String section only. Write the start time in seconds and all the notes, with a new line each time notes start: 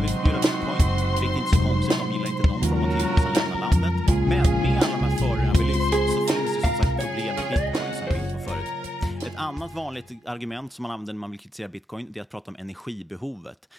Already playing: C5 C6
2.62 A#4 A#5
4.08 G#4 G#5
5.54 C5 C6
6.27 A#4 A#5
7.00 G#4 G#5
7.73 F#4 F#5
8.46 A#4 A#5
9.19 G#4 G#5
10.28 F#4 F#5